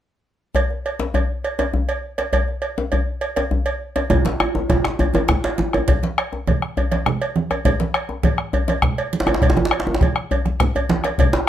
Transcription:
0.55 cowbell medium
0.55 djembe slap soft
0.55 djembe bass medium
0.70 djembe slap soft
0.86 cowbell soft
1.00 djembe slap soft
1.00 djembe tone soft
1.14 cowbell soft
1.14 djembe bass medium
1.44 cowbell soft
1.59 cowbell soft
1.59 djembe slap soft
1.59 djembe tone soft
1.74 djembe bass medium
1.89 cowbell soft
2.18 cowbell soft
2.18 djembe slap soft
2.33 cowbell medium
2.33 djembe slap soft
2.33 djembe bass medium
2.48 djembe slap soft
2.62 cowbell soft
2.78 djembe slap soft
2.78 djembe tone soft
2.92 cowbell soft
2.92 djembe bass medium
3.21 cowbell soft
3.36 cowbell soft
3.36 djembe slap soft
3.36 djembe tone soft
3.51 djembe bass medium
3.66 cowbell soft
3.96 cowbell soft
3.96 djembe slap soft
3.96 djembe tone soft
4.10 bombo low medium
4.10 cowbell medium
4.10 djembe tone medium
4.10 low conga medium
4.10 djembe bass medium
4.25 djembe slap medium
4.25 high conga medium
4.40 bombo rim loud
4.40 cowbell soft
4.40 djembe tone medium
4.55 djembe slap soft
4.55 djembe tone medium
4.70 bombo rim soft
4.70 bombo low medium
4.70 cowbell soft
4.70 djembe slap soft
4.70 high conga medium
4.70 djembe tone loud
4.70 low conga medium
4.84 bombo rim medium
4.84 djembe slap medium
4.99 cowbell soft
4.99 djembe tone medium
4.99 djembe bass medium
5.13 cowbell soft
5.13 djembe slap medium
5.13 high conga medium
5.13 djembe tone medium
5.28 bombo rim medium
5.28 bombo low medium
5.28 djembe tone medium
5.28 low conga medium
5.44 cowbell soft
5.44 djembe slap medium
5.58 high conga medium
5.58 djembe tone medium
5.73 bombo rim medium
5.73 cowbell soft
5.73 djembe tone medium
5.88 bombo low medium
5.88 cowbell soft
5.88 low conga medium
5.88 djembe bass medium
6.03 djembe slap medium
6.03 high conga medium
6.18 bombo rim medium
6.18 cowbell soft
6.33 djembe slap soft
6.33 djembe tone medium
6.47 bombo rim soft
6.47 bombo low medium
6.47 cowbell soft
6.47 djembe slap soft
6.47 high conga medium
6.47 low conga medium
6.62 bombo rim medium
6.77 cowbell soft
6.77 djembe bass medium
6.92 cowbell soft
6.92 djembe slap soft
6.92 high conga medium
6.92 djembe tone soft
7.06 bombo rim medium
7.06 low conga medium
7.22 cowbell soft
7.36 high conga medium
7.51 bombo rim medium
7.51 cowbell soft
7.51 djembe tone soft
7.65 bombo low medium
7.65 cowbell medium
7.65 djembe bass medium
7.65 low conga medium
7.80 djembe slap soft
7.80 high conga medium
7.94 bombo rim medium
7.94 cowbell soft
8.09 djembe slap soft
8.09 djembe tone soft
8.23 bombo rim soft
8.23 bombo low medium
8.23 cowbell soft
8.23 high conga medium
8.23 low conga medium
8.38 bombo rim medium
8.53 cowbell soft
8.53 djembe bass medium
8.68 cowbell soft
8.68 djembe slap soft
8.68 djembe tone soft
8.68 high conga soft
8.82 bombo rim medium
8.82 bombo low medium
8.82 low conga medium
8.98 cowbell soft
9.13 high conga medium
9.20 djembe slap medium
9.27 bombo rim medium
9.27 cowbell soft
9.27 djembe tone medium
9.34 djembe slap medium
9.42 bombo rim soft
9.42 bombo low medium
9.42 cowbell medium
9.42 high conga soft
9.42 low conga medium
9.42 djembe bass medium
9.50 djembe slap medium
9.56 djembe slap soft
9.56 high conga soft
9.56 djembe tone medium
9.65 djembe slap medium
9.71 bombo rim loud
9.71 cowbell soft
9.71 djembe slap soft
9.80 djembe slap medium
9.87 high conga soft
9.87 djembe tone soft
9.87 djembe tone medium
9.94 djembe slap medium
10.01 bombo rim soft
10.01 bombo low medium
10.01 cowbell soft
10.01 high conga medium
10.01 low conga medium
10.16 bombo rim medium
10.16 high conga soft
10.31 cowbell soft
10.31 djembe bass medium
10.45 bombo rim soft
10.45 high conga medium
10.45 djembe bass soft
10.60 bombo rim medium
10.60 bombo low medium
10.60 low conga medium
10.60 djembe bass soft
10.75 cowbell medium
10.75 djembe bass medium
10.89 djembe slap medium
10.89 djembe slap soft
10.89 high conga medium
11.04 bombo rim medium
11.04 cowbell soft
11.04 djembe slap medium
11.04 high conga soft
11.18 bombo low medium
11.18 cowbell medium
11.18 low conga medium
11.18 djembe bass medium
11.33 djembe slap medium
11.33 djembe slap soft

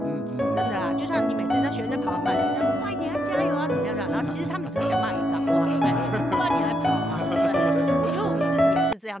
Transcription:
0.00 0.36 G#3 soft
0.00 0.37 B3 soft
0.00 0.37 E4 soft
0.39 0.77 A1 soft
0.39 0.58 C#5 medium
0.57 1.14 F#5 medium
0.77 1.11 C#4 soft
0.77 1.11 E4 soft
1.13 1.48 A3 soft
1.13 1.49 C#4 soft
1.13 1.49 E4 soft
1.13 1.51 E5 medium
1.50 1.88 A1 soft
1.50 2.07 F#5 medium
1.89 2.23 B3 soft
1.89 2.23 D4 soft
2.07 2.26 A5 medium
2.26 2.59 F#3 soft
2.26 2.59 B3 soft
2.26 2.59 D4 soft
2.26 2.33 F#5 medium
2.34 2.41 E5 medium
2.39 2.62 F#5 medium
2.61 2.97 G#1 soft
2.61 3.16 E5 medium
2.98 3.32 D4 soft
2.98 3.32 E4 soft
3.15 3.34 D5 medium
3.33 3.67 E3 soft
3.33 3.68 D4 soft
3.33 3.68 E4 soft
3.33 3.70 C#5 medium
3.70 4.05 G#1 soft
3.70 4.59 B4 medium
4.07 4.74 E3 soft
4.07 4.73 D4 soft
4.07 4.73 E4 soft
4.76 5.11 A1 soft
4.76 4.94 C#5 medium
4.92 5.47 F#5 medium
5.13 5.45 C#4 soft
5.13 5.45 E4 soft
5.47 5.80 E3 soft
5.47 5.80 C#4 soft
5.47 5.80 E4 soft
5.47 5.83 E5 medium
5.82 6.17 B1 soft
5.82 6.34 G#5 medium
6.17 6.49 D4 soft
6.17 6.49 E4 soft
6.33 6.51 B5 medium
6.50 6.84 E3 soft
6.50 6.84 D4 soft
6.50 6.84 E4 soft
6.50 6.86 G#5 medium
6.85 7.20 A1 soft
6.85 7.38 F#5 medium
7.21 7.53 C#4 soft
7.21 7.54 E4 soft
7.36 7.56 E5 medium
7.54 7.87 E3 soft
7.54 7.87 C#4 soft
7.54 7.88 E4 soft
7.54 7.90 D5 medium
7.88 8.24 E2 medium
7.88 8.41 C#5 medium
8.24 8.91 E3 soft
8.24 8.91 C#4 soft
8.24 8.91 E4 soft
8.41 8.60 D5 medium
8.58 8.77 E5 loud
8.76 8.93 F#5 medium

